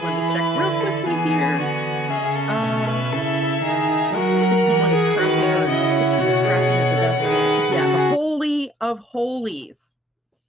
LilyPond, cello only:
\new Staff \with { instrumentName = "Cello" } { \clef bass \time 4/4 \key e \mixolydian \tempo 4 = 58 e8 d8 e8 d8 cis8 b,8 cis8 dis8 | fis8 e8 dis8 cis8 b,4 dis8 cis8 | }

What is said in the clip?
Let me check real quickly here. Uh, nope 61 is cracking or 60 is cracking of the vessel. Yeah the holy of holies.